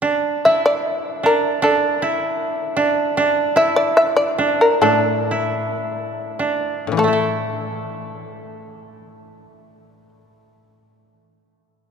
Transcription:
0.02 1.23 D4 medium
0.45 2.02 E4 medium
0.45 0.64 E5 medium
0.66 1.21 D5 medium
1.23 1.62 D4 medium
1.23 1.62 A#4 medium
1.62 2.76 D4 medium
1.62 2.75 A4 medium
2.02 3.55 E4 medium
2.77 3.17 D4 medium
3.17 4.38 D4 medium
3.56 5.31 E4 medium
3.56 3.76 E5 medium
3.76 3.96 D5 medium
3.97 4.16 E5 medium
4.17 4.58 D5 medium
4.38 4.82 D4 medium
4.61 4.81 A#4 medium
4.81 6.86 A2 soft
4.81 6.39 D4 medium
4.81 5.78 A4 medium
5.31 7.07 E4 soft
6.39 8.82 D4 soft
6.87 10.25 A2 soft
6.92 10.30 E3 soft
6.97 10.11 A3 soft
6.97 10.09 A4 medium
7.04 10.14 A3 soft
7.04 10.18 E4 soft
7.13 10.23 A4 soft

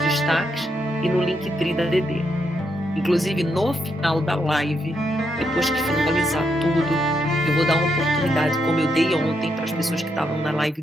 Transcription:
0.00 2.54 F2 medium
0.00 2.54 D3 medium
0.00 1.50 C4 soft
0.00 0.34 D4 medium
0.00 1.31 D4 soft
0.00 2.54 E4 medium
0.00 1.04 F4 soft
0.09 0.59 D3 soft
0.33 0.61 A#3 medium
0.60 1.11 D3 soft
0.60 1.36 A3 medium
1.12 1.61 D3 soft
1.38 1.64 G3 medium
1.62 2.62 D3 soft
1.62 2.10 A3 medium
2.11 2.60 F3 medium
2.56 3.52 G2 medium
2.56 5.34 A#2 medium
2.56 5.34 G3 medium
2.56 3.99 G3 medium
2.56 5.34 A3 medium
3.05 3.97 D3 soft
3.53 4.45 G2 medium
3.99 5.42 D3 soft
4.46 5.42 G2 medium
4.94 5.21 A3 medium
5.19 5.42 A#3 medium
5.38 8.25 D2 medium
5.38 8.18 D2 medium
5.38 10.66 A2 medium
5.38 8.18 F3 medium
5.38 5.89 C4 loud
5.84 6.35 A2 soft
5.84 6.35 D4 loud
6.31 7.23 D3 medium
6.31 6.82 E4 medium
6.78 7.29 F3 medium
6.78 7.26 D4 loud
7.24 8.25 D3 medium
7.24 8.01 F4 loud
8.00 8.25 D4 medium
8.21 9.19 A2 medium
8.21 10.66 C4 medium
8.21 8.46 C4 loud
8.21 10.66 E4 medium
8.47 9.21 C4 medium
8.70 9.69 E3 soft
9.20 10.23 A2 soft
9.20 9.72 A3 medium
9.71 10.66 E3 soft
9.71 9.98 F3 medium
9.97 10.25 G3 medium
10.24 10.66 A2 soft
10.24 10.66 A3 medium

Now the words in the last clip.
destaques e no Linktree da DD. Inclusive, no final da live, depois que finalizar tudo, eu vou dar uma oportunidade, como eu dei ontem, para as pessoas que estavam na live